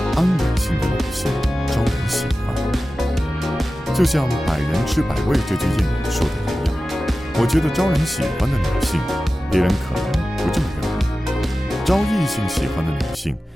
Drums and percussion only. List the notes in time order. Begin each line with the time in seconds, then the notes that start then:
0.13 kick, snare, clap, closed hi-hat, tambourine
0.39 snare, closed hi-hat, tambourine
0.57 kick, closed hi-hat, tambourine
0.82 closed hi-hat, tambourine
1.00 kick, snare, clap, closed hi-hat, tambourine
1.25 snare, closed hi-hat, tambourine
1.43 kick, closed hi-hat, tambourine
1.68 clap, closed hi-hat, tambourine
1.87 kick, snare, clap, closed hi-hat, tambourine
2.12 closed hi-hat, tambourine
2.31 kick, closed hi-hat, tambourine
2.57 closed hi-hat, tambourine
2.74 kick, snare, clap, closed hi-hat, tambourine
3.00 closed hi-hat, tambourine
3.17 kick, closed hi-hat, tambourine
3.42 clap, closed hi-hat, tambourine
3.60 kick, snare, clap, closed hi-hat, tambourine
3.86 closed hi-hat, tambourine
4.05 kick, closed hi-hat, tambourine
4.30 closed hi-hat, tambourine
4.48 kick, snare, clap, closed hi-hat, tambourine
4.74 snare, closed hi-hat, tambourine
4.92 kick, closed hi-hat, tambourine
5.17 clap, closed hi-hat, tambourine
5.35 kick, snare, clap, closed hi-hat, tambourine
5.61 snare, closed hi-hat, tambourine
5.79 kick, closed hi-hat, tambourine
6.04 closed hi-hat, tambourine
6.22 kick, snare, clap, closed hi-hat, tambourine
6.47 snare, closed hi-hat, tambourine
6.65 kick, closed hi-hat, tambourine
6.90 clap, closed hi-hat, tambourine
7.09 kick, snare, clap, closed hi-hat, tambourine
7.34 snare, closed hi-hat, tambourine
7.53 kick, closed hi-hat, tambourine
7.78 closed hi-hat, tambourine
7.96 kick, snare, clap, closed hi-hat, tambourine
8.21 snare, closed hi-hat, tambourine
8.40 kick, closed hi-hat, tambourine
8.64 clap, closed hi-hat, tambourine
8.83 kick, snare, clap, closed hi-hat, tambourine
9.08 snare, closed hi-hat, tambourine
9.27 kick, closed hi-hat, tambourine
9.53 closed hi-hat, tambourine
9.70 kick, snare, clap, closed hi-hat, tambourine
9.96 snare, closed hi-hat, tambourine
10.14 kick, closed hi-hat, tambourine
10.38 clap, closed hi-hat, tambourine
10.57 kick, snare, clap, closed hi-hat, tambourine
10.82 snare, closed hi-hat, tambourine
11.01 kick, closed hi-hat, tambourine
11.27 closed hi-hat, tambourine
11.44 kick, snare, clap, closed hi-hat, tambourine
11.70 snare, closed hi-hat, tambourine
11.88 kick, snare, crash
12.57 kick, snare
13.01 kick, snare